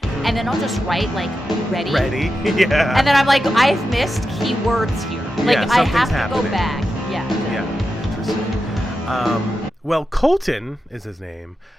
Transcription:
0.03 picked electric bass A1, overdriven electric guitar A2 E3 A3, kick, open hi-hat
0.27 picked electric bass A1, overdriven electric guitar A2 E3, kick
0.39 picked electric bass A1, overdriven electric guitar A2 E3
0.51 picked electric bass A2, overdriven electric guitar A3 E4 A4, snare, open hi-hat
0.76 muted overdriven electric guitar stroke, muted picked electric bass stroke, kick, snare
0.89 picked electric bass A1, overdriven electric guitar A2 E3
1.00 picked electric bass E2, overdriven electric guitar E3 B3 E4, kick, open hi-hat
1.14 snare
1.36 picked electric bass C2, overdriven electric guitar C3 G3
1.47 picked electric bass A1, overdriven electric guitar A2 E3, snare, open hi-hat
1.85 picked electric bass D2, overdriven electric guitar D3 A3 D4
1.98 kick, open hi-hat
2.10 picked electric bass A1, overdriven electric guitar A2 E3
2.21 picked electric bass E2, overdriven electric guitar E3 B3 E4, kick
2.46 picked electric bass A1, overdriven electric guitar A2 E3, snare, open hi-hat
2.71 picked electric bass A1, overdriven electric guitar A2 E3, kick
2.82 picked electric bass A1, overdriven electric guitar A2 E3
2.94 picked electric bass A1, overdriven electric guitar A2 E3, kick, open hi-hat
3.07 picked electric bass C2, overdriven electric guitar C3 G3 C4
3.44 snare, open hi-hat
3.56 picked electric bass A1, overdriven electric guitar A2 E3 A3
3.92 picked electric bass A1, overdriven electric guitar A2 E3 A3, kick, open hi-hat
4.15 picked electric bass A1, overdriven electric guitar A2 E3, kick
4.28 picked electric bass A1, overdriven electric guitar A2 E3
4.40 picked electric bass A2, overdriven electric guitar A3 E4 A4, snare, open hi-hat
4.64 muted overdriven electric guitar stroke, muted picked electric bass stroke, kick
4.77 picked electric bass A1, overdriven electric guitar A2 E3
4.87 picked electric bass E2, overdriven electric guitar E3 B3 E4, kick, open hi-hat
5.25 picked electric bass C2, overdriven electric guitar C3 G3
5.37 picked electric bass A1, overdriven electric guitar A2 E3, snare, open hi-hat
5.73 picked electric bass D2, overdriven electric guitar D3 A3 D4
5.85 kick, open hi-hat
5.97 picked electric bass A1, overdriven electric guitar A2 E3
6.09 picked electric bass E2, overdriven electric guitar E3 B3 E4, kick
6.34 picked electric bass A1, overdriven electric guitar A2 E3, snare, open hi-hat
6.57 picked electric bass A1, overdriven electric guitar A2 E3, kick
6.70 picked electric bass A1, overdriven electric guitar A2 E3
6.82 picked electric bass A1, overdriven electric guitar A2 E3, kick, open hi-hat
6.94 picked electric bass C2, overdriven electric guitar C3 G3 C4
7.30 snare, open hi-hat
7.43 picked electric bass A1, overdriven electric guitar A2 E3 A3
7.80 picked electric bass A1, overdriven electric guitar A2 E3 A3, kick, open hi-hat
8.03 picked electric bass A1, overdriven electric guitar A2 E3, kick
8.15 picked electric bass A1, overdriven electric guitar A2 E3
8.26 picked electric bass A2, overdriven electric guitar A3 E4 A4, snare, open hi-hat
8.53 muted overdriven electric guitar stroke, muted picked electric bass stroke, kick
8.64 picked electric bass A1, overdriven electric guitar A2 E3
8.76 picked electric bass E2, overdriven electric guitar E3 B3 E4, kick, open hi-hat
9.13 picked electric bass C2, overdriven electric guitar C3 G3
9.25 picked electric bass A1, overdriven electric guitar A2 E3, snare, open hi-hat
9.62 picked electric bass D2, overdriven electric guitar D3 A3 D4

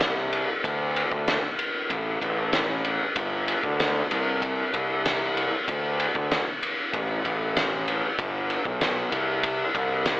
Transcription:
Already playing: picked electric bass C2
0.00 snare, ride
0.33 ride
0.64 picked electric bass D2, kick, ride
0.96 ride
1.11 picked electric bass D2, kick
1.28 snare, ride
1.59 ride
1.90 picked electric bass A1, kick, ride
2.21 picked electric bass A1, kick, ride
2.53 snare, ride
2.85 ride
3.16 picked electric bass G1, kick, ride
3.48 ride
3.63 picked electric bass D2, kick
3.80 snare, ride
4.11 picked electric bass C2, ride
4.42 kick, ride
4.74 picked electric bass C2, kick, ride
5.06 snare, ride
5.37 ride
5.68 picked electric bass D2, kick, ride
6.00 ride
6.15 picked electric bass D2, kick
6.31 snare, ride
6.63 ride
6.93 picked electric bass A1, kick, ride
7.25 picked electric bass A1, kick, ride
7.57 snare, ride
7.88 ride
8.19 picked electric bass G1, kick, ride
8.50 ride
8.65 picked electric bass B1, kick
8.81 snare, ride
9.12 picked electric bass C2, ride
9.43 kick, ride
9.74 picked electric bass C2, kick, ride
10.06 snare, ride

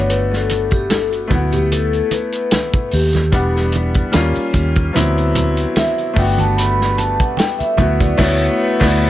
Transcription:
Already playing: fingered electric bass G1, grand piano A3 B3 D4 F#4, vibraphone C#5
0.09 vibraphone B4, closed hi-hat
0.32 vibraphone A4, snare
0.50 closed hi-hat, muted conga
0.71 vibraphone G4, kick, closed hi-hat
0.90 vibraphone A4, snare, closed hi-hat, high conga
1.11 vibraphone F#4, closed hi-hat
1.28 fingered electric bass D2, grand piano A3 B3 E4, kick, closed hi-hat, low conga
1.34 grand piano F#5
1.52 vibraphone G4, closed hi-hat, low conga
1.72 vibraphone A4, closed hi-hat, muted conga
1.93 closed hi-hat
2.11 vibraphone B4, closed hi-hat, muted conga
2.32 closed hi-hat
2.51 snare, closed hi-hat, high conga
2.73 kick, closed hi-hat
2.91 fingered electric bass D#2, vibraphone G4, open hi-hat
3.13 snare, closed hi-hat, high conga
3.32 fingered electric bass E1, french horn section E3 D4 E4 G4, grand piano G3 B3 D4 F#5, kick, closed hi-hat
3.56 snare
3.72 closed hi-hat, muted conga
3.94 kick, closed hi-hat
4.12 fingered electric bass D#2, french horn section D#3 C#4 F4, grand piano G3 A#3 C#4 F4, snare, closed hi-hat, high conga
4.35 muted fingered electric bass stroke, closed hi-hat
4.54 fingered electric bass D#2, kick, closed hi-hat
4.76 kick, closed hi-hat
4.93 fingered electric bass D2, french horn section C3 D3 E4 F#4 B4, grand piano F#3 B3 C4 E4, closed hi-hat, muted conga, low conga
5.18 closed hi-hat
5.35 closed hi-hat, muted conga, low conga
5.57 closed hi-hat
5.76 vibraphone E5, snare, closed hi-hat, high conga
5.98 closed hi-hat
6.14 fingered electric bass G1, french horn section G3 A4 B4, grand piano A3 B3 D4, kick, open hi-hat
6.18 grand piano F#4, vibraphone G5
6.38 vibraphone A5, closed hi-hat, high conga
6.57 vibraphone B5, closed hi-hat
6.81 snare
6.98 vibraphone A5, closed hi-hat, muted conga
7.20 vibraphone F#5, kick, closed hi-hat
7.37 vibraphone G5, snare, closed hi-hat, high conga
7.59 vibraphone E5, muted fingered electric bass stroke, closed hi-hat
7.77 fingered electric bass D2, french horn section D3 B3 E4 F#4, grand piano A3 B3 E4 F#4, kick, closed hi-hat, low conga
8.00 vibraphone D5, kick, closed hi-hat, low conga
8.18 fingered electric bass D2, grand piano A3 B3 E4 F#4, vibraphone C#5, kick, snare, crash
8.59 vibraphone B4
8.80 fingered electric bass D2, grand piano A3 B3 E4 F#4, vibraphone D5, kick, snare, crash
8.99 french horn section A3 C#4 G4, vibraphone C#5

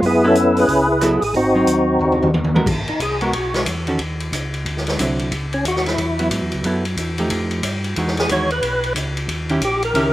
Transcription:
0.02 tonewheel organ F#2 B3 E4 G#4, kick, open hi-hat
0.24 hollow-body jazz guitar F#3 B3 E4 A4, tonewheel organ C#4 E4 A4
0.35 closed hi-hat
0.57 tonewheel organ E4 G#4 B4, open hi-hat
0.68 tonewheel organ C#2, kick, open hi-hat
0.92 tonewheel organ B4
1.01 hollow-body jazz guitar F#3 B3 E4 A4, tonewheel organ G#4, cross-stick, closed hi-hat
1.22 tonewheel organ A1 G#4, open hi-hat
1.34 tonewheel organ G#1 C4 D#4 F#4, kick, open hi-hat
1.55 hollow-body jazz guitar F#3 C4 D#4
1.66 tonewheel organ D#2, closed hi-hat
2.00 tonewheel organ D#2, floor tom
2.12 floor tom
2.23 floor tom
2.34 high tom
2.44 high tom
2.54 hollow-body jazz guitar G#3 B3 F#4 A#4, high tom
2.66 tonewheel organ G#1, kick, crash
2.87 tonewheel organ G#1 D#4, ride
3.00 tonewheel organ C2 G#4, kick, hi-hat pedal, ride
3.21 hollow-body jazz guitar G#3 B3 F#4 A#4, tonewheel organ F#4, ride
3.33 tonewheel organ B1, kick, ride
3.54 snare, ride
3.66 tonewheel organ E2, kick, hi-hat pedal, ride
3.87 hollow-body jazz guitar D#3 C#4 F#4 A4, ride
3.99 tonewheel organ D#2, kick, ride
4.20 ride
4.32 tonewheel organ C#2, kick, hi-hat pedal, ride
4.54 ride
4.65 tonewheel organ D2, kick, ride
4.77 snare
4.87 snare, ride
4.99 tonewheel organ C2, hollow-body jazz guitar D3 F#3 C4 E4, kick, hi-hat pedal, ride
5.19 ride
5.32 tonewheel organ C#2, kick, ride
5.53 tonewheel organ C#4, ride
5.65 tonewheel organ D#2 F#4, kick, hi-hat pedal, ride
5.76 snare
5.86 tonewheel organ E4, snare, ride
5.98 tonewheel organ E2, kick, ride
6.19 hollow-body jazz guitar F#3 B3 E4, ride
6.31 tonewheel organ G#2, kick, hi-hat pedal, ride
6.42 tonewheel organ E2
6.52 tonewheel organ C#2, ride
6.64 tonewheel organ F#2, hollow-body jazz guitar F#3 B3 E4 A4, kick, ride
6.85 ride
6.97 tonewheel organ E2, kick, hi-hat pedal, ride
7.18 hollow-body jazz guitar F3 A3 D#4 G4, ride
7.30 tonewheel organ F2, kick, ride
7.51 ride
7.63 tonewheel organ G2, kick, hi-hat pedal, ride
7.84 ride
7.96 tonewheel organ E2, hollow-body jazz guitar E3 G#3 D#4 F#4, kick, ride
8.07 snare
8.17 tonewheel organ G#4, snare, ride
8.29 tonewheel organ D#2 C#5, hollow-body jazz guitar E3 G#3 D#4 F#4, kick, hi-hat pedal, ride
8.50 tonewheel organ B4, ride
8.62 tonewheel organ B1, kick, ride
8.84 ride
8.95 tonewheel organ C#2, kick, hi-hat pedal, ride
9.17 ride
9.28 tonewheel organ D#2, kick, ride
9.49 hollow-body jazz guitar D#3 C#4 E4 G4, ride
9.61 tonewheel organ A#1 G4, kick, hi-hat pedal, ride
9.82 tonewheel organ A#4, ride
9.94 tonewheel organ C#2, hollow-body jazz guitar D#3 C#4 E4 G4, kick, ride

